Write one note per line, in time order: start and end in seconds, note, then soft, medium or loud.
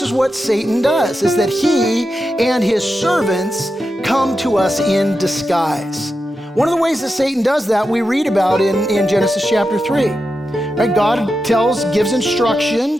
0.05 0.60 A2 medium
0.05 0.64 G4 medium
0.44 1.01 C#4 soft
0.63 1.19 A3 medium
0.63 1.05 G4 soft
0.85 1.04 C5 loud
1.03 2.19 C#4 soft
1.03 1.24 A4 medium
1.24 1.78 A2 medium
1.24 1.44 F4 loud
1.44 1.63 G4 medium
1.64 1.83 F4 medium
1.82 2.37 A3 medium
1.82 2.41 E4 loud
2.20 2.38 C#4 soft
2.41 2.96 G2 medium
2.41 3.00 B4 medium
2.80 4.58 G3 soft
3.01 3.56 D3 medium
3.01 3.21 B4 loud
3.21 3.79 A4 medium
3.59 4.14 D3 medium
3.80 4.58 E4 medium
3.98 4.77 B3 soft
4.18 4.57 F2 medium
4.57 4.77 E2 medium
4.57 4.77 D4 medium
4.77 5.32 D2 medium
4.77 5.17 D3 medium
4.77 6.57 D4 loud
5.17 5.36 D3 soft
5.37 5.75 D3 medium
5.76 6.36 D3 soft
5.97 6.53 A2 medium
6.37 6.57 D3 soft
6.58 7.15 D3 medium
6.58 7.18 C4 soft
6.99 7.17 F#4 soft
7.20 7.79 D2 medium
7.83 8.45 D3 medium
7.83 8.50 F#4 soft
8.27 8.93 D4 soft
8.49 9.13 A2 medium
8.49 8.72 A4 medium
8.49 8.72 C5 medium
8.73 8.95 A4 medium
8.73 8.96 C5 medium
8.94 9.15 D4 soft
8.94 9.18 F#4 medium
8.94 9.19 D5 medium
9.16 9.84 D#3 medium
9.20 9.27 A#4 medium
9.20 9.43 D5 loud
9.43 9.90 A#4 loud
9.65 9.87 D#4 soft
9.88 12.79 D2 medium
9.94 12.79 D3 medium
9.98 12.79 C4 medium
10.54 10.70 A4 medium
10.77 10.94 F4 loud
11.01 11.18 D4 medium
11.28 11.44 A4 medium
11.51 11.68 F4 medium
11.77 11.93 D4 medium
12.00 12.17 A4 medium
12.25 12.42 F4 medium
12.49 12.79 D4 loud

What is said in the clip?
is what Satan does, is that he and his servants come to us in disguise. One of the ways that Satan does that, we read about in, in Genesis chapter 3. Right? God tells, gives instruction